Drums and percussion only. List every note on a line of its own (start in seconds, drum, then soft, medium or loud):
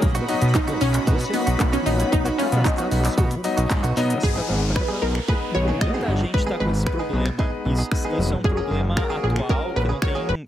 0.02 kick loud
0.02 shaker medium
0.15 closed hi-hat medium
0.15 shaker medium
0.29 open hi-hat medium
0.29 shaker medium
0.42 closed hi-hat medium
0.42 shaker medium
0.55 kick loud
0.55 clap loud
0.55 shaker medium
0.68 closed hi-hat medium
0.68 shaker medium
0.81 open hi-hat medium
0.81 shaker medium
0.94 clap medium
0.94 closed hi-hat medium
0.94 shaker medium
1.07 kick loud
1.07 shaker medium
1.21 closed hi-hat soft
1.21 shaker medium
1.34 open hi-hat medium
1.34 shaker medium
1.47 closed hi-hat medium
1.47 shaker medium
1.60 kick loud
1.60 clap loud
1.60 shaker medium
1.73 closed hi-hat medium
1.73 shaker medium
1.86 open hi-hat medium
1.86 shaker medium
2.00 closed hi-hat medium
2.00 shaker medium
2.13 kick loud
2.13 shaker medium
2.26 closed hi-hat medium
2.26 shaker medium
2.39 open hi-hat medium
2.39 shaker medium
2.52 closed hi-hat medium
2.52 shaker medium
2.65 kick loud
2.65 clap loud
2.65 shaker medium
2.78 closed hi-hat medium
2.78 shaker medium
2.91 open hi-hat medium
2.91 shaker medium
3.04 clap medium
3.04 closed hi-hat medium
3.04 shaker medium
3.18 kick loud
3.18 shaker medium
3.31 closed hi-hat soft
3.31 shaker soft
3.44 open hi-hat medium
3.44 shaker medium
3.58 closed hi-hat medium
3.58 shaker medium
3.70 kick loud
3.70 clap loud
3.70 shaker medium
3.84 closed hi-hat medium
3.84 shaker medium
3.97 open hi-hat medium
3.97 shaker medium
4.10 closed hi-hat medium
4.10 shaker medium
4.23 kick loud
4.76 finger snap medium
4.76 kick loud
5.15 finger snap medium
5.28 kick loud
5.81 finger snap loud
5.81 kick loud
6.34 kick loud
6.86 finger snap medium
6.86 kick loud
7.26 finger snap medium
7.39 kick loud
7.92 finger snap loud
7.92 kick loud
8.44 kick loud
8.97 finger snap medium
8.97 kick loud
9.36 finger snap medium
9.49 kick loud
10.02 finger snap loud
10.02 kick loud